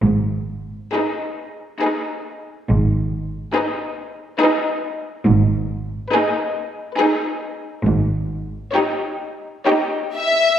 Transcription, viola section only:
X:1
M:3/4
L:1/8
Q:1/4=69
K:G#m
V:1 name="Viola section"
z2 D2 D2 | z2 D2 D2 | z2 D2 D2 | z2 D2 D2 |]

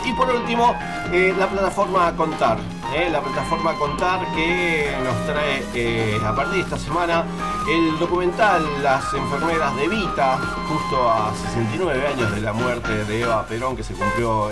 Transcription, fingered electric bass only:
X:1
M:4/4
L:1/16
Q:"Swing 16ths" 1/4=118
K:Fm
V:1 name="Fingered electric bass" clef=bass
F,,2 z F,,3 C,, z F,,3 A,,2 z F,, z | F,,2 z F,,3 C,, z F,,3 A,,2 z F,, z | F,,2 z F,,3 C,, z F,,3 A,,2 z F,, z | F,,2 z F,,3 C,, z F,,3 A,,2 z F,, z |
F,,2 z F,,3 C,, z F,,3 A,,2 z F,, z | F,,2 z F,,3 C,, z F,,3 A,,2 z F,, z | F,, z2 F,, z F,, z2 F,, z6 z |]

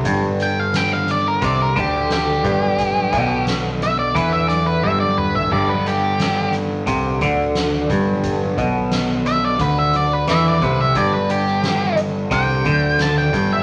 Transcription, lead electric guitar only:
X:1
M:4/4
L:1/16
Q:1/4=88
K:G
V:1 name="Lead electric guitar"
z2 g =f g f d _B d B G2 G4- | G4 z2 e d B e d B e d B e | d B G4 z8 z2 | z6 e d B e d B e d B e |
d B G4 z2 g4 a g2 e |]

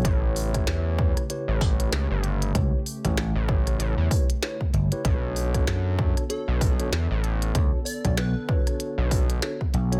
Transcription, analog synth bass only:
X:1
M:4/4
L:1/16
Q:"Swing 16ths" 1/4=96
K:Bm
V:1 name="Analog synth bass" clef=bass
A,,,4 E,,3 z2 A,,,3 C,, G,,,3 | z4 z A,,,3 A,,, E,, z6 | B,,,4 F,,3 z2 B,,,3 E,, A,,,3 | z8 z B,,,3 z4 |]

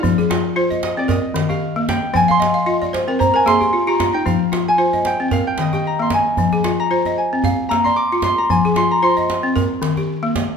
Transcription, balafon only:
X:1
M:4/4
L:1/16
Q:"Swing 16ths" 1/4=114
K:Fdor
V:1 name="Balafon"
E A F2 c e3 B3 G3 z2 | g f e f e d c B c B A G F G F E- | E z F2 c e3 B3 G3 z2 | z A F2 c e3 f3 d3 z2 |
z A F2 c e3 B3 G3 z2 |]
V:2 name="Balafon"
F,2 z2 F2 z C z2 E,2 z B,2 z | F,2 z2 F2 z C z2 B,2 z F2 z | F,2 z2 F2 z C z2 E,2 z B,2 z | F,2 z2 F2 z C z2 B,2 z F2 z |
F,2 z2 F2 z C z2 E,2 z B,2 z |]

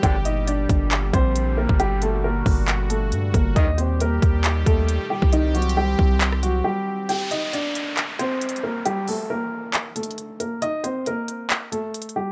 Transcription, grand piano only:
X:1
M:4/4
L:1/8
Q:1/4=136
K:Gm
V:1 name="Grand piano"
[Gg] [Ee] [Dd]2 z [Cc]2 [B,B] | [G,G] [A,A] [B,B]2 z [A,A]2 [B,B] | [Ee] [Cc] [B,B]2 z [A,A]2 [G,G] | [E,E] [^F,^F] [G,G]2 z [F,F] [G,G]2 |
[Gg] [Ee] [Dd]2 z [Cc]2 [B,B] | [G,G] [A,A] [B,B]2 z [A,A]2 [B,B] | [Ee] [Cc] [B,B]2 z [A,A]2 [G,G] |]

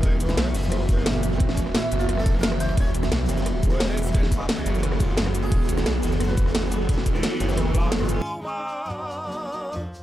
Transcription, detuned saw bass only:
X:1
M:4/4
L:1/8
Q:1/4=175
K:Clyd
V:1 name="Detuned saw bass" clef=bass
E,,,2 B,,, F,,,4- F,,, | E,,,2 z F,,,4- F,,, | E,,,2 B,,, F,,,2 E,,,3 | E,,,2 z F,,,4- F,,, |
E,,,2 B,,, F,,,4- F,,, | E,,,2 z F,,,4- F,,, |]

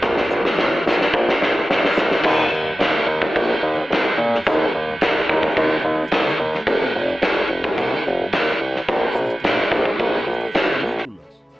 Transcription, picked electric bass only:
X:1
M:4/4
L:1/8
Q:1/4=108
K:Eb
V:1 name="Picked electric bass" clef=bass
B,,, B,,, G,,, B,,, B,,, B,,, G,,, B,,, | E,, E,, E,, E,, B,,, E,, C,, B,, | E,, E,, C,, E,, E,, E,, C,, E,, | F,,, F,,, F,,, F,,, C,, F,,, E,, C,, |
B,,, B,,, G,,, B,,, B,,, B,,, G,,, B,,, |]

